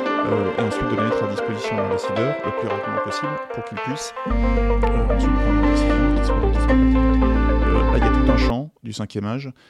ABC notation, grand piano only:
X:1
M:4/4
L:1/16
Q:1/4=113
K:Gm
V:1 name="Grand piano"
D2 B,2 B, D2 D C2 B,2 A, B,2 C | =E2 C2 C D2 D C2 B,2 A, B,2 C | z C B,2 B,2 B, D2 D C2 D2 D C | z D C2 C2 C D2 D C2 D2 D C |]